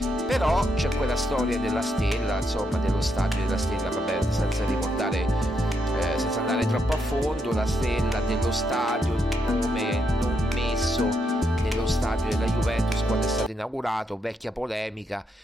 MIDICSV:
0, 0, Header, 1, 7, 480
1, 0, Start_track
1, 0, Key_signature, 0, "minor"
1, 0, Tempo, 600000
1, 255, Time_signature, 4, 2, 24, 8
1, 10771, End_track
2, 0, Start_track
2, 0, Title_t, "Analog synth pad"
2, 0, Program_c, 0, 89
2, 2171, Note_on_c, 0, 67, 80
2, 2171, Note_on_c, 0, 72, 72
2, 2171, Note_on_c, 0, 81, 86
2, 5981, Note_off_c, 0, 67, 0
2, 5981, Note_off_c, 0, 72, 0
2, 5981, Note_off_c, 0, 81, 0
2, 6015, Note_on_c, 0, 64, 77
2, 6015, Note_on_c, 0, 79, 92
2, 6016, Note_on_c, 0, 74, 71
2, 9823, Note_off_c, 0, 64, 0
2, 9823, Note_off_c, 0, 79, 0
2, 9824, Note_off_c, 0, 74, 0
2, 9857, Note_on_c, 0, 67, 82
2, 9857, Note_on_c, 0, 81, 92
2, 9858, Note_on_c, 0, 72, 77
2, 10771, Note_off_c, 0, 67, 0
2, 10771, Note_off_c, 0, 72, 0
2, 10771, Note_off_c, 0, 81, 0
2, 10771, End_track
3, 0, Start_track
3, 0, Title_t, "Harmonium"
3, 0, Program_c, 1, 20
3, 7, Note_on_c, 1, 57, 85
3, 15, Note_on_c, 1, 62, 75
3, 23, Note_on_c, 1, 67, 94
3, 225, Note_off_c, 1, 57, 0
3, 228, Note_off_c, 1, 62, 0
3, 233, Note_off_c, 1, 67, 0
3, 239, Note_on_c, 1, 57, 102
3, 254, Note_on_c, 1, 62, 96
3, 271, Note_on_c, 1, 67, 118
3, 1901, Note_off_c, 1, 57, 0
3, 1908, Note_off_c, 1, 62, 0
3, 1917, Note_off_c, 1, 67, 0
3, 1925, Note_on_c, 1, 57, 78
3, 1934, Note_on_c, 1, 62, 76
3, 1942, Note_on_c, 1, 67, 87
3, 2144, Note_off_c, 1, 57, 0
3, 2148, Note_off_c, 1, 62, 0
3, 2152, Note_off_c, 1, 67, 0
3, 2160, Note_on_c, 1, 57, 96
3, 2175, Note_on_c, 1, 62, 94
3, 2191, Note_on_c, 1, 67, 107
3, 3821, Note_off_c, 1, 57, 0
3, 3829, Note_off_c, 1, 62, 0
3, 3837, Note_off_c, 1, 67, 0
3, 3847, Note_on_c, 1, 57, 83
3, 3855, Note_on_c, 1, 62, 71
3, 3863, Note_on_c, 1, 67, 91
3, 4065, Note_off_c, 1, 57, 0
3, 4069, Note_off_c, 1, 62, 0
3, 4073, Note_off_c, 1, 67, 0
3, 4080, Note_on_c, 1, 57, 102
3, 4096, Note_on_c, 1, 62, 93
3, 4112, Note_on_c, 1, 67, 108
3, 5741, Note_off_c, 1, 57, 0
3, 5749, Note_off_c, 1, 62, 0
3, 5757, Note_off_c, 1, 67, 0
3, 5767, Note_on_c, 1, 57, 85
3, 5776, Note_on_c, 1, 62, 82
3, 5784, Note_on_c, 1, 67, 92
3, 5985, Note_off_c, 1, 57, 0
3, 5989, Note_off_c, 1, 62, 0
3, 5993, Note_off_c, 1, 67, 0
3, 5999, Note_on_c, 1, 57, 106
3, 6015, Note_on_c, 1, 62, 95
3, 6031, Note_on_c, 1, 67, 116
3, 7661, Note_off_c, 1, 57, 0
3, 7669, Note_off_c, 1, 62, 0
3, 7677, Note_off_c, 1, 67, 0
3, 7686, Note_on_c, 1, 57, 86
3, 7693, Note_on_c, 1, 62, 77
3, 7700, Note_on_c, 1, 67, 97
3, 7904, Note_off_c, 1, 57, 0
3, 7908, Note_off_c, 1, 62, 0
3, 7911, Note_off_c, 1, 67, 0
3, 7919, Note_on_c, 1, 57, 111
3, 7935, Note_on_c, 1, 62, 97
3, 7950, Note_on_c, 1, 67, 109
3, 9581, Note_off_c, 1, 57, 0
3, 9589, Note_off_c, 1, 62, 0
3, 9596, Note_off_c, 1, 67, 0
3, 9607, Note_on_c, 1, 57, 79
3, 9615, Note_on_c, 1, 62, 79
3, 9624, Note_on_c, 1, 67, 94
3, 9825, Note_off_c, 1, 57, 0
3, 9829, Note_off_c, 1, 62, 0
3, 9833, Note_off_c, 1, 67, 0
3, 9840, Note_on_c, 1, 57, 106
3, 9855, Note_on_c, 1, 62, 103
3, 9871, Note_on_c, 1, 67, 123
3, 10771, Note_off_c, 1, 57, 0
3, 10771, Note_off_c, 1, 62, 0
3, 10771, Note_off_c, 1, 67, 0
3, 10771, End_track
4, 0, Start_track
4, 0, Title_t, "Kalimba"
4, 0, Program_c, 2, 108
4, 0, Note_on_c, 2, 59, 92
4, 132, Note_off_c, 2, 59, 0
4, 146, Note_on_c, 2, 64, 66
4, 484, Note_off_c, 2, 64, 0
4, 495, Note_on_c, 2, 57, 86
4, 569, Note_off_c, 2, 57, 0
4, 734, Note_on_c, 2, 62, 72
4, 858, Note_off_c, 2, 62, 0
4, 1105, Note_on_c, 2, 59, 86
4, 1209, Note_off_c, 2, 59, 0
4, 1345, Note_on_c, 2, 59, 64
4, 1450, Note_off_c, 2, 59, 0
4, 1695, Note_on_c, 2, 69, 69
4, 1819, Note_off_c, 2, 69, 0
4, 1936, Note_on_c, 2, 64, 71
4, 2165, Note_off_c, 2, 64, 0
4, 2175, Note_on_c, 2, 57, 71
4, 2299, Note_off_c, 2, 57, 0
4, 2546, Note_on_c, 2, 57, 69
4, 2650, Note_off_c, 2, 57, 0
4, 2786, Note_on_c, 2, 57, 68
4, 3124, Note_off_c, 2, 57, 0
4, 3134, Note_on_c, 2, 64, 73
4, 3258, Note_off_c, 2, 64, 0
4, 3374, Note_on_c, 2, 62, 69
4, 3498, Note_off_c, 2, 62, 0
4, 3744, Note_on_c, 2, 60, 92
4, 3972, Note_off_c, 2, 60, 0
4, 3984, Note_on_c, 2, 64, 66
4, 4324, Note_off_c, 2, 64, 0
4, 4334, Note_on_c, 2, 57, 88
4, 4409, Note_off_c, 2, 57, 0
4, 4573, Note_on_c, 2, 62, 72
4, 4698, Note_off_c, 2, 62, 0
4, 4943, Note_on_c, 2, 60, 91
4, 5049, Note_off_c, 2, 60, 0
4, 5183, Note_on_c, 2, 59, 73
4, 5289, Note_off_c, 2, 59, 0
4, 5534, Note_on_c, 2, 69, 74
4, 5658, Note_off_c, 2, 69, 0
4, 5774, Note_on_c, 2, 64, 80
4, 6003, Note_off_c, 2, 64, 0
4, 6012, Note_on_c, 2, 57, 80
4, 6137, Note_off_c, 2, 57, 0
4, 6384, Note_on_c, 2, 57, 72
4, 6489, Note_off_c, 2, 57, 0
4, 6623, Note_on_c, 2, 57, 69
4, 6963, Note_off_c, 2, 57, 0
4, 6974, Note_on_c, 2, 64, 76
4, 7098, Note_off_c, 2, 64, 0
4, 7215, Note_on_c, 2, 62, 73
4, 7338, Note_off_c, 2, 62, 0
4, 7585, Note_on_c, 2, 59, 97
4, 7812, Note_off_c, 2, 59, 0
4, 7823, Note_on_c, 2, 64, 71
4, 8163, Note_off_c, 2, 64, 0
4, 8175, Note_on_c, 2, 57, 96
4, 8249, Note_off_c, 2, 57, 0
4, 8415, Note_on_c, 2, 62, 75
4, 8539, Note_off_c, 2, 62, 0
4, 8787, Note_on_c, 2, 59, 103
4, 8890, Note_off_c, 2, 59, 0
4, 9028, Note_on_c, 2, 59, 71
4, 9131, Note_off_c, 2, 59, 0
4, 9377, Note_on_c, 2, 69, 77
4, 9500, Note_off_c, 2, 69, 0
4, 9617, Note_on_c, 2, 64, 77
4, 9845, Note_off_c, 2, 64, 0
4, 9856, Note_on_c, 2, 57, 80
4, 9979, Note_off_c, 2, 57, 0
4, 10228, Note_on_c, 2, 57, 74
4, 10331, Note_off_c, 2, 57, 0
4, 10468, Note_on_c, 2, 57, 74
4, 10771, Note_off_c, 2, 57, 0
4, 10771, End_track
5, 0, Start_track
5, 0, Title_t, "FM bass"
5, 0, Program_c, 3, 39
5, 12, Note_on_c, 3, 26, 94
5, 123, Note_off_c, 3, 26, 0
5, 381, Note_on_c, 3, 28, 87
5, 581, Note_off_c, 3, 28, 0
5, 624, Note_on_c, 3, 28, 106
5, 1344, Note_on_c, 3, 35, 87
5, 1356, Note_off_c, 3, 28, 0
5, 1437, Note_off_c, 3, 35, 0
5, 1583, Note_on_c, 3, 33, 96
5, 2146, Note_off_c, 3, 33, 0
5, 2303, Note_on_c, 3, 33, 93
5, 2502, Note_off_c, 3, 33, 0
5, 2544, Note_on_c, 3, 33, 101
5, 3106, Note_off_c, 3, 33, 0
5, 3373, Note_on_c, 3, 45, 95
5, 3483, Note_off_c, 3, 45, 0
5, 3504, Note_on_c, 3, 33, 98
5, 3855, Note_on_c, 3, 31, 95
5, 3867, Note_off_c, 3, 33, 0
5, 3964, Note_off_c, 3, 31, 0
5, 4224, Note_on_c, 3, 33, 93
5, 4423, Note_off_c, 3, 33, 0
5, 4465, Note_on_c, 3, 33, 105
5, 5026, Note_off_c, 3, 33, 0
5, 5295, Note_on_c, 3, 45, 88
5, 5404, Note_off_c, 3, 45, 0
5, 5424, Note_on_c, 3, 33, 107
5, 5774, Note_on_c, 3, 31, 97
5, 5786, Note_off_c, 3, 33, 0
5, 5884, Note_off_c, 3, 31, 0
5, 6145, Note_on_c, 3, 28, 91
5, 6343, Note_off_c, 3, 28, 0
5, 6385, Note_on_c, 3, 28, 105
5, 6947, Note_off_c, 3, 28, 0
5, 7214, Note_on_c, 3, 40, 98
5, 7324, Note_off_c, 3, 40, 0
5, 7345, Note_on_c, 3, 28, 102
5, 7696, Note_on_c, 3, 26, 94
5, 7708, Note_off_c, 3, 28, 0
5, 7805, Note_off_c, 3, 26, 0
5, 8065, Note_on_c, 3, 28, 87
5, 8263, Note_off_c, 3, 28, 0
5, 8306, Note_on_c, 3, 28, 102
5, 8867, Note_off_c, 3, 28, 0
5, 9136, Note_on_c, 3, 40, 94
5, 9245, Note_off_c, 3, 40, 0
5, 9264, Note_on_c, 3, 28, 106
5, 9504, Note_off_c, 3, 28, 0
5, 9509, Note_on_c, 3, 28, 93
5, 9828, Note_off_c, 3, 28, 0
5, 9988, Note_on_c, 3, 33, 97
5, 10185, Note_off_c, 3, 33, 0
5, 10226, Note_on_c, 3, 33, 104
5, 10771, Note_off_c, 3, 33, 0
5, 10771, End_track
6, 0, Start_track
6, 0, Title_t, "Udu"
6, 2896, Note_on_c, 9, 64, 84
6, 2976, Note_off_c, 9, 64, 0
6, 3372, Note_on_c, 9, 64, 89
6, 3452, Note_off_c, 9, 64, 0
6, 4815, Note_on_c, 9, 64, 79
6, 4895, Note_off_c, 9, 64, 0
6, 6733, Note_on_c, 9, 64, 89
6, 6813, Note_off_c, 9, 64, 0
6, 7210, Note_on_c, 9, 64, 77
6, 7290, Note_off_c, 9, 64, 0
6, 8655, Note_on_c, 9, 64, 91
6, 8735, Note_off_c, 9, 64, 0
6, 9501, Note_on_c, 9, 64, 67
6, 9581, Note_off_c, 9, 64, 0
6, 9745, Note_on_c, 9, 64, 75
6, 9825, Note_off_c, 9, 64, 0
6, 10771, End_track
7, 0, Start_track
7, 0, Title_t, "Drums"
7, 20, Note_on_c, 9, 82, 72
7, 100, Note_off_c, 9, 82, 0
7, 150, Note_on_c, 9, 82, 33
7, 230, Note_off_c, 9, 82, 0
7, 254, Note_on_c, 9, 36, 114
7, 260, Note_on_c, 9, 82, 45
7, 334, Note_off_c, 9, 36, 0
7, 340, Note_off_c, 9, 82, 0
7, 392, Note_on_c, 9, 82, 21
7, 472, Note_off_c, 9, 82, 0
7, 494, Note_on_c, 9, 36, 103
7, 500, Note_on_c, 9, 82, 74
7, 574, Note_off_c, 9, 36, 0
7, 580, Note_off_c, 9, 82, 0
7, 630, Note_on_c, 9, 82, 32
7, 710, Note_off_c, 9, 82, 0
7, 735, Note_on_c, 9, 26, 88
7, 740, Note_on_c, 9, 82, 42
7, 815, Note_off_c, 9, 26, 0
7, 820, Note_off_c, 9, 82, 0
7, 870, Note_on_c, 9, 82, 20
7, 950, Note_off_c, 9, 82, 0
7, 980, Note_on_c, 9, 82, 71
7, 1060, Note_off_c, 9, 82, 0
7, 1110, Note_on_c, 9, 82, 34
7, 1190, Note_off_c, 9, 82, 0
7, 1218, Note_on_c, 9, 82, 40
7, 1298, Note_off_c, 9, 82, 0
7, 1350, Note_on_c, 9, 82, 21
7, 1430, Note_off_c, 9, 82, 0
7, 1459, Note_on_c, 9, 82, 74
7, 1539, Note_off_c, 9, 82, 0
7, 1584, Note_on_c, 9, 36, 100
7, 1589, Note_on_c, 9, 82, 30
7, 1664, Note_off_c, 9, 36, 0
7, 1669, Note_off_c, 9, 82, 0
7, 1692, Note_on_c, 9, 26, 95
7, 1698, Note_on_c, 9, 82, 43
7, 1772, Note_off_c, 9, 26, 0
7, 1778, Note_off_c, 9, 82, 0
7, 1828, Note_on_c, 9, 82, 20
7, 1908, Note_off_c, 9, 82, 0
7, 1934, Note_on_c, 9, 36, 55
7, 1938, Note_on_c, 9, 82, 70
7, 2014, Note_off_c, 9, 36, 0
7, 2018, Note_off_c, 9, 82, 0
7, 2068, Note_on_c, 9, 82, 33
7, 2148, Note_off_c, 9, 82, 0
7, 2174, Note_on_c, 9, 36, 112
7, 2178, Note_on_c, 9, 82, 42
7, 2254, Note_off_c, 9, 36, 0
7, 2258, Note_off_c, 9, 82, 0
7, 2309, Note_on_c, 9, 82, 22
7, 2389, Note_off_c, 9, 82, 0
7, 2414, Note_on_c, 9, 36, 96
7, 2418, Note_on_c, 9, 82, 68
7, 2494, Note_off_c, 9, 36, 0
7, 2498, Note_off_c, 9, 82, 0
7, 2548, Note_on_c, 9, 82, 30
7, 2628, Note_off_c, 9, 82, 0
7, 2653, Note_on_c, 9, 26, 88
7, 2659, Note_on_c, 9, 82, 38
7, 2733, Note_off_c, 9, 26, 0
7, 2739, Note_off_c, 9, 82, 0
7, 2789, Note_on_c, 9, 82, 20
7, 2869, Note_off_c, 9, 82, 0
7, 2900, Note_on_c, 9, 82, 68
7, 2980, Note_off_c, 9, 82, 0
7, 3030, Note_on_c, 9, 82, 32
7, 3110, Note_off_c, 9, 82, 0
7, 3140, Note_on_c, 9, 82, 39
7, 3220, Note_off_c, 9, 82, 0
7, 3265, Note_on_c, 9, 26, 28
7, 3270, Note_on_c, 9, 82, 20
7, 3345, Note_off_c, 9, 26, 0
7, 3350, Note_off_c, 9, 82, 0
7, 3374, Note_on_c, 9, 36, 92
7, 3379, Note_on_c, 9, 82, 76
7, 3454, Note_off_c, 9, 36, 0
7, 3459, Note_off_c, 9, 82, 0
7, 3510, Note_on_c, 9, 82, 29
7, 3590, Note_off_c, 9, 82, 0
7, 3615, Note_on_c, 9, 26, 91
7, 3620, Note_on_c, 9, 82, 43
7, 3695, Note_off_c, 9, 26, 0
7, 3700, Note_off_c, 9, 82, 0
7, 3751, Note_on_c, 9, 82, 20
7, 3831, Note_off_c, 9, 82, 0
7, 3861, Note_on_c, 9, 82, 76
7, 3941, Note_off_c, 9, 82, 0
7, 3991, Note_on_c, 9, 82, 33
7, 4071, Note_off_c, 9, 82, 0
7, 4094, Note_on_c, 9, 36, 113
7, 4100, Note_on_c, 9, 82, 41
7, 4174, Note_off_c, 9, 36, 0
7, 4180, Note_off_c, 9, 82, 0
7, 4230, Note_on_c, 9, 82, 20
7, 4310, Note_off_c, 9, 82, 0
7, 4334, Note_on_c, 9, 36, 95
7, 4339, Note_on_c, 9, 82, 64
7, 4414, Note_off_c, 9, 36, 0
7, 4419, Note_off_c, 9, 82, 0
7, 4469, Note_on_c, 9, 82, 31
7, 4549, Note_off_c, 9, 82, 0
7, 4573, Note_on_c, 9, 26, 85
7, 4579, Note_on_c, 9, 82, 37
7, 4653, Note_off_c, 9, 26, 0
7, 4659, Note_off_c, 9, 82, 0
7, 4709, Note_on_c, 9, 82, 19
7, 4789, Note_off_c, 9, 82, 0
7, 4818, Note_on_c, 9, 82, 63
7, 4898, Note_off_c, 9, 82, 0
7, 4949, Note_on_c, 9, 82, 31
7, 5029, Note_off_c, 9, 82, 0
7, 5060, Note_on_c, 9, 82, 37
7, 5140, Note_off_c, 9, 82, 0
7, 5190, Note_on_c, 9, 82, 21
7, 5270, Note_off_c, 9, 82, 0
7, 5300, Note_on_c, 9, 82, 71
7, 5380, Note_off_c, 9, 82, 0
7, 5424, Note_on_c, 9, 36, 88
7, 5431, Note_on_c, 9, 82, 29
7, 5504, Note_off_c, 9, 36, 0
7, 5511, Note_off_c, 9, 82, 0
7, 5535, Note_on_c, 9, 26, 96
7, 5540, Note_on_c, 9, 82, 41
7, 5615, Note_off_c, 9, 26, 0
7, 5620, Note_off_c, 9, 82, 0
7, 5671, Note_on_c, 9, 82, 20
7, 5751, Note_off_c, 9, 82, 0
7, 5774, Note_on_c, 9, 36, 51
7, 5780, Note_on_c, 9, 82, 71
7, 5854, Note_off_c, 9, 36, 0
7, 5860, Note_off_c, 9, 82, 0
7, 5911, Note_on_c, 9, 82, 33
7, 5991, Note_off_c, 9, 82, 0
7, 6013, Note_on_c, 9, 36, 110
7, 6021, Note_on_c, 9, 82, 39
7, 6093, Note_off_c, 9, 36, 0
7, 6101, Note_off_c, 9, 82, 0
7, 6151, Note_on_c, 9, 82, 20
7, 6231, Note_off_c, 9, 82, 0
7, 6254, Note_on_c, 9, 36, 96
7, 6261, Note_on_c, 9, 82, 65
7, 6334, Note_off_c, 9, 36, 0
7, 6341, Note_off_c, 9, 82, 0
7, 6390, Note_on_c, 9, 82, 32
7, 6470, Note_off_c, 9, 82, 0
7, 6495, Note_on_c, 9, 26, 90
7, 6501, Note_on_c, 9, 82, 39
7, 6575, Note_off_c, 9, 26, 0
7, 6581, Note_off_c, 9, 82, 0
7, 6631, Note_on_c, 9, 82, 18
7, 6711, Note_off_c, 9, 82, 0
7, 6740, Note_on_c, 9, 82, 68
7, 6820, Note_off_c, 9, 82, 0
7, 6870, Note_on_c, 9, 82, 30
7, 6950, Note_off_c, 9, 82, 0
7, 6980, Note_on_c, 9, 82, 38
7, 7060, Note_off_c, 9, 82, 0
7, 7105, Note_on_c, 9, 26, 31
7, 7110, Note_on_c, 9, 82, 21
7, 7185, Note_off_c, 9, 26, 0
7, 7190, Note_off_c, 9, 82, 0
7, 7214, Note_on_c, 9, 36, 89
7, 7221, Note_on_c, 9, 82, 71
7, 7294, Note_off_c, 9, 36, 0
7, 7301, Note_off_c, 9, 82, 0
7, 7352, Note_on_c, 9, 82, 29
7, 7432, Note_off_c, 9, 82, 0
7, 7456, Note_on_c, 9, 26, 93
7, 7461, Note_on_c, 9, 82, 41
7, 7536, Note_off_c, 9, 26, 0
7, 7541, Note_off_c, 9, 82, 0
7, 7592, Note_on_c, 9, 82, 19
7, 7672, Note_off_c, 9, 82, 0
7, 7700, Note_on_c, 9, 82, 70
7, 7780, Note_off_c, 9, 82, 0
7, 7830, Note_on_c, 9, 82, 30
7, 7910, Note_off_c, 9, 82, 0
7, 7934, Note_on_c, 9, 36, 113
7, 7940, Note_on_c, 9, 82, 43
7, 8014, Note_off_c, 9, 36, 0
7, 8020, Note_off_c, 9, 82, 0
7, 8069, Note_on_c, 9, 82, 20
7, 8149, Note_off_c, 9, 82, 0
7, 8174, Note_on_c, 9, 36, 106
7, 8179, Note_on_c, 9, 82, 64
7, 8254, Note_off_c, 9, 36, 0
7, 8259, Note_off_c, 9, 82, 0
7, 8308, Note_on_c, 9, 82, 30
7, 8388, Note_off_c, 9, 82, 0
7, 8413, Note_on_c, 9, 26, 93
7, 8419, Note_on_c, 9, 82, 42
7, 8493, Note_off_c, 9, 26, 0
7, 8499, Note_off_c, 9, 82, 0
7, 8550, Note_on_c, 9, 82, 19
7, 8630, Note_off_c, 9, 82, 0
7, 8659, Note_on_c, 9, 82, 68
7, 8739, Note_off_c, 9, 82, 0
7, 8788, Note_on_c, 9, 82, 33
7, 8868, Note_off_c, 9, 82, 0
7, 8899, Note_on_c, 9, 82, 39
7, 8979, Note_off_c, 9, 82, 0
7, 9030, Note_on_c, 9, 82, 22
7, 9110, Note_off_c, 9, 82, 0
7, 9139, Note_on_c, 9, 82, 73
7, 9219, Note_off_c, 9, 82, 0
7, 9263, Note_on_c, 9, 26, 29
7, 9265, Note_on_c, 9, 36, 93
7, 9268, Note_on_c, 9, 82, 31
7, 9343, Note_off_c, 9, 26, 0
7, 9345, Note_off_c, 9, 36, 0
7, 9348, Note_off_c, 9, 82, 0
7, 9373, Note_on_c, 9, 26, 98
7, 9378, Note_on_c, 9, 82, 43
7, 9453, Note_off_c, 9, 26, 0
7, 9458, Note_off_c, 9, 82, 0
7, 9508, Note_on_c, 9, 82, 20
7, 9588, Note_off_c, 9, 82, 0
7, 9616, Note_on_c, 9, 36, 57
7, 9619, Note_on_c, 9, 82, 74
7, 9696, Note_off_c, 9, 36, 0
7, 9699, Note_off_c, 9, 82, 0
7, 9749, Note_on_c, 9, 82, 31
7, 9829, Note_off_c, 9, 82, 0
7, 9853, Note_on_c, 9, 46, 72
7, 9856, Note_on_c, 9, 36, 118
7, 9859, Note_on_c, 9, 82, 48
7, 9933, Note_off_c, 9, 46, 0
7, 9936, Note_off_c, 9, 36, 0
7, 9939, Note_off_c, 9, 82, 0
7, 9984, Note_on_c, 9, 46, 33
7, 9989, Note_on_c, 9, 82, 22
7, 10064, Note_off_c, 9, 46, 0
7, 10069, Note_off_c, 9, 82, 0
7, 10096, Note_on_c, 9, 36, 106
7, 10101, Note_on_c, 9, 82, 74
7, 10176, Note_off_c, 9, 36, 0
7, 10181, Note_off_c, 9, 82, 0
7, 10231, Note_on_c, 9, 82, 34
7, 10311, Note_off_c, 9, 82, 0
7, 10336, Note_on_c, 9, 26, 103
7, 10336, Note_on_c, 9, 46, 64
7, 10341, Note_on_c, 9, 82, 42
7, 10416, Note_off_c, 9, 26, 0
7, 10416, Note_off_c, 9, 46, 0
7, 10421, Note_off_c, 9, 82, 0
7, 10472, Note_on_c, 9, 82, 22
7, 10552, Note_off_c, 9, 82, 0
7, 10582, Note_on_c, 9, 82, 70
7, 10662, Note_off_c, 9, 82, 0
7, 10707, Note_on_c, 9, 46, 47
7, 10712, Note_on_c, 9, 82, 34
7, 10771, Note_off_c, 9, 46, 0
7, 10771, Note_off_c, 9, 82, 0
7, 10771, End_track
0, 0, End_of_file